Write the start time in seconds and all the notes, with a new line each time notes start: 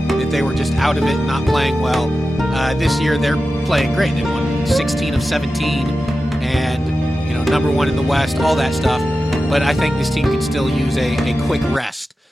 Already playing: D#2 A#2 D#3 G3 A#3 D#4 G4 D#5 G5 D#6
0.08 A#3 D#4 G4, cajon slap
0.54 D#2 D#4
0.78 cajon bass
1.01 A#3 D#4 G4 A#4
1.46 D#2 A4, cajon bass
1.69 cajon slap
1.93 A#3 D#4 G4, cajon slap
2.38 C2 D#4 A#4
2.85 D2 F2 D3 A#3 F4 A#4 D5 F5 D6, cajon bass
3.31 A#3 D4 F4, cajon slap
3.76 A#3 D4 F4, cajon slap
4.23 D2 C4 A#4
4.47 D4
4.68 F3 A#3 D4 F4 D5 C6, cajon bass
4.93 cajon slap
5.15 D2, cajon bass
5.38 cajon slap
5.61 A#3 D4 F4, cajon slap
5.63 cajon slap
5.86 cajon slap
6.08 D2 D4, cajon slap
6.32 cajon slap
6.54 D#2 G2 D#3 C4 G4 D#5 G5 D#6, cajon bass
7.00 A#3 D#4 G4, cajon slap
7.46 A#3 D#4 G4, cajon slap
7.92 D#2 D#4, cajon slap
8.16 cajon bass
8.39 A#3 D#4 G4 A#4 F6
8.85 D#2 A4, cajon bass
9.31 A#3 D#4 F4 G4, cajon slap
9.54 G4
9.77 C2 D#4 A#4
10.22 D2 F2 D3 A#3 F4 G4 D5 F5 D6, cajon bass
10.70 A#3 D4 F4, cajon slap
11.15 A#3 D4 F4, cajon slap
11.61 D2 D4 F4, cajon slap